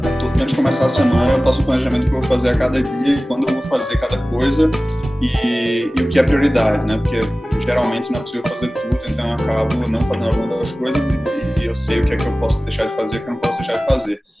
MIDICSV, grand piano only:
0, 0, Header, 1, 2, 480
1, 0, Start_track
1, 0, Tempo, 622407
1, 1238, Time_signature, 4, 2, 24, 8
1, 10839, End_track
2, 0, Start_track
2, 0, Title_t, "Grand piano"
2, 0, Program_c, 0, 0
2, 0, Control_c, 0, 64, 127
2, 19, Note_on_c, 0, 52, 88
2, 26, Note_on_c, 0, 59, 82
2, 35, Note_on_c, 0, 67, 82
2, 43, Note_on_c, 0, 74, 94
2, 49, Control_c, 0, 64, 0
2, 193, Control_c, 0, 64, 127
2, 412, Note_off_c, 0, 52, 0
2, 416, Note_off_c, 0, 59, 0
2, 421, Note_off_c, 0, 67, 0
2, 425, Note_off_c, 0, 74, 0
2, 496, Note_on_c, 0, 52, 68
2, 505, Note_on_c, 0, 59, 72
2, 516, Note_on_c, 0, 67, 65
2, 521, Note_on_c, 0, 74, 84
2, 729, Note_off_c, 0, 74, 0
2, 741, Note_on_c, 0, 74, 103
2, 753, Note_on_c, 0, 78, 69
2, 867, Note_off_c, 0, 78, 0
2, 876, Note_on_c, 0, 79, 70
2, 923, Note_on_c, 0, 71, 75
2, 941, Note_off_c, 0, 74, 0
2, 944, Note_off_c, 0, 52, 0
2, 949, Note_off_c, 0, 59, 0
2, 954, Note_off_c, 0, 67, 0
2, 980, Note_on_c, 0, 72, 116
2, 987, Note_off_c, 0, 71, 0
2, 988, Note_off_c, 0, 79, 0
2, 989, Note_on_c, 0, 83, 73
2, 1216, Note_off_c, 0, 83, 0
2, 1249, Control_c, 0, 64, 0
2, 1361, Control_c, 0, 64, 127
2, 1464, Note_on_c, 0, 69, 81
2, 1484, Note_off_c, 0, 72, 0
2, 1519, Note_off_c, 0, 69, 0
2, 1705, Note_on_c, 0, 67, 70
2, 1955, Note_on_c, 0, 50, 50
2, 1960, Note_on_c, 0, 52, 48
2, 1962, Note_on_c, 0, 57, 58
2, 2181, Note_off_c, 0, 67, 0
2, 2193, Note_on_c, 0, 67, 76
2, 2676, Note_on_c, 0, 74, 90
2, 2690, Note_off_c, 0, 67, 0
2, 2922, Note_on_c, 0, 73, 96
2, 2925, Note_off_c, 0, 74, 0
2, 3127, Note_off_c, 0, 50, 0
2, 3129, Note_off_c, 0, 52, 0
2, 3130, Note_off_c, 0, 57, 0
2, 3168, Note_on_c, 0, 49, 45
2, 3170, Control_c, 0, 64, 0
2, 3174, Note_on_c, 0, 55, 42
2, 3177, Note_on_c, 0, 59, 49
2, 3317, Control_c, 0, 64, 127
2, 3402, Note_on_c, 0, 71, 80
2, 3415, Note_off_c, 0, 73, 0
2, 3644, Note_on_c, 0, 69, 76
2, 3648, Note_off_c, 0, 71, 0
2, 3853, Note_off_c, 0, 49, 0
2, 3856, Note_off_c, 0, 55, 0
2, 3858, Note_off_c, 0, 59, 0
2, 4118, Note_off_c, 0, 69, 0
2, 4129, Note_on_c, 0, 69, 72
2, 4814, Note_off_c, 0, 69, 0
2, 4844, Note_on_c, 0, 49, 56
2, 4847, Note_on_c, 0, 55, 50
2, 4848, Control_c, 0, 64, 0
2, 4852, Note_on_c, 0, 59, 59
2, 4998, Control_c, 0, 64, 127
2, 5080, Note_on_c, 0, 67, 69
2, 5415, Note_off_c, 0, 67, 0
2, 5438, Note_on_c, 0, 71, 73
2, 5532, Note_off_c, 0, 49, 0
2, 5533, Note_off_c, 0, 55, 0
2, 5536, Note_off_c, 0, 59, 0
2, 5736, Note_on_c, 0, 68, 50
2, 5754, Note_off_c, 0, 71, 0
2, 5796, Note_off_c, 0, 68, 0
2, 5796, Note_on_c, 0, 69, 74
2, 6038, Note_on_c, 0, 67, 74
2, 6046, Note_off_c, 0, 69, 0
2, 6511, Note_on_c, 0, 74, 82
2, 6534, Note_off_c, 0, 67, 0
2, 6566, Note_off_c, 0, 74, 0
2, 6751, Note_on_c, 0, 72, 86
2, 7012, Control_c, 0, 64, 0
2, 7158, Control_c, 0, 64, 127
2, 7234, Note_on_c, 0, 52, 49
2, 7236, Note_on_c, 0, 69, 85
2, 7237, Note_on_c, 0, 54, 49
2, 7245, Note_on_c, 0, 60, 59
2, 7250, Note_off_c, 0, 72, 0
2, 7556, Note_off_c, 0, 52, 0
2, 7558, Note_off_c, 0, 54, 0
2, 7562, Note_off_c, 0, 60, 0
2, 7717, Note_on_c, 0, 67, 76
2, 7733, Note_off_c, 0, 69, 0
2, 7956, Note_on_c, 0, 52, 44
2, 7959, Note_on_c, 0, 69, 83
2, 7960, Note_on_c, 0, 54, 44
2, 7964, Note_on_c, 0, 60, 49
2, 7966, Note_off_c, 0, 67, 0
2, 8174, Note_off_c, 0, 52, 0
2, 8176, Note_off_c, 0, 54, 0
2, 8179, Note_off_c, 0, 60, 0
2, 8381, Note_on_c, 0, 73, 61
2, 8398, Note_off_c, 0, 69, 0
2, 8438, Note_off_c, 0, 73, 0
2, 8444, Note_on_c, 0, 74, 85
2, 8681, Note_on_c, 0, 72, 103
2, 8689, Note_off_c, 0, 74, 0
2, 8929, Control_c, 0, 64, 0
2, 9051, Control_c, 0, 64, 127
2, 9130, Note_off_c, 0, 72, 0
2, 9158, Note_on_c, 0, 52, 54
2, 9162, Note_on_c, 0, 69, 79
2, 9163, Note_on_c, 0, 57, 46
2, 9169, Note_on_c, 0, 62, 57
2, 9399, Note_on_c, 0, 67, 74
2, 9408, Note_off_c, 0, 69, 0
2, 9847, Note_off_c, 0, 52, 0
2, 9850, Note_off_c, 0, 57, 0
2, 9853, Note_off_c, 0, 62, 0
2, 9870, Note_off_c, 0, 67, 0
2, 9881, Note_on_c, 0, 67, 85
2, 10329, Note_off_c, 0, 67, 0
2, 10357, Note_on_c, 0, 79, 89
2, 10596, Note_on_c, 0, 76, 104
2, 10605, Note_off_c, 0, 79, 0
2, 10839, Note_off_c, 0, 76, 0
2, 10839, End_track
0, 0, End_of_file